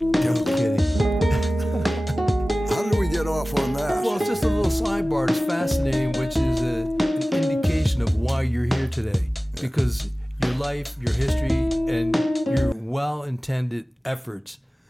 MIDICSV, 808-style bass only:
0, 0, Header, 1, 2, 480
1, 0, Start_track
1, 0, Tempo, 428571
1, 1118, Time_signature, 4, 2, 24, 8
1, 14248, End_track
2, 0, Start_track
2, 0, Title_t, "808-style bass"
2, 0, Program_c, 0, 38
2, 0, Note_on_c, 0, 27, 104
2, 244, Note_off_c, 0, 27, 0
2, 877, Note_on_c, 0, 39, 104
2, 1108, Note_off_c, 0, 39, 0
2, 1118, Note_on_c, 0, 32, 118
2, 1348, Note_off_c, 0, 32, 0
2, 1358, Note_on_c, 0, 39, 109
2, 2513, Note_off_c, 0, 39, 0
2, 2557, Note_on_c, 0, 32, 113
2, 3018, Note_off_c, 0, 32, 0
2, 3277, Note_on_c, 0, 32, 105
2, 4432, Note_off_c, 0, 32, 0
2, 4957, Note_on_c, 0, 27, 117
2, 5188, Note_off_c, 0, 27, 0
2, 5197, Note_on_c, 0, 27, 104
2, 5888, Note_off_c, 0, 27, 0
2, 6397, Note_on_c, 0, 27, 107
2, 7088, Note_off_c, 0, 27, 0
2, 7118, Note_on_c, 0, 27, 107
2, 7924, Note_off_c, 0, 27, 0
2, 8557, Note_on_c, 0, 39, 106
2, 8787, Note_off_c, 0, 39, 0
2, 8798, Note_on_c, 0, 32, 118
2, 9028, Note_off_c, 0, 32, 0
2, 9037, Note_on_c, 0, 39, 106
2, 10193, Note_off_c, 0, 39, 0
2, 10237, Note_on_c, 0, 32, 108
2, 10698, Note_off_c, 0, 32, 0
2, 10957, Note_on_c, 0, 32, 101
2, 12352, Note_off_c, 0, 32, 0
2, 12397, Note_on_c, 0, 32, 108
2, 12627, Note_off_c, 0, 32, 0
2, 12638, Note_on_c, 0, 27, 120
2, 12868, Note_off_c, 0, 27, 0
2, 12877, Note_on_c, 0, 27, 102
2, 13568, Note_off_c, 0, 27, 0
2, 14077, Note_on_c, 0, 27, 106
2, 14248, Note_off_c, 0, 27, 0
2, 14248, End_track
0, 0, End_of_file